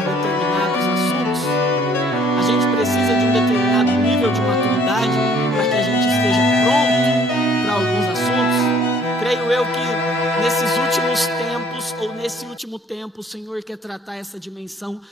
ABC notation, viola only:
X:1
M:4/4
L:1/16
Q:1/4=79
K:Em
V:1 name="Viola"
D E D ^C B,4 D2 F E D4 | B,8 C4 A,4 | B,8 ^D2 F2 E2 D2 | E16 |]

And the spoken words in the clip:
a determinados assuntos, a gente precisa de um determinado nível de maturidade para que a gente esteja pronto para alguns assuntos. Creio eu que nesses últimos tempos, ou nesse último tempo, o Senhor quer tratar essa dimensão.